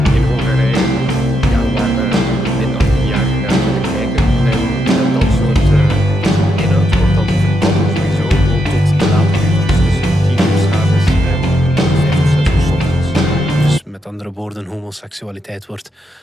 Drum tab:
HH |oooooooo|oooooooo|oooooooo|oooooooo|
SD |--o---o-|--o---o-|--o---o-|--o---o-|
BD |o---o---|o---o--o|o---o---|o---o---|

HH |oooooooo|
SD |--o---o-|
BD |o---o---|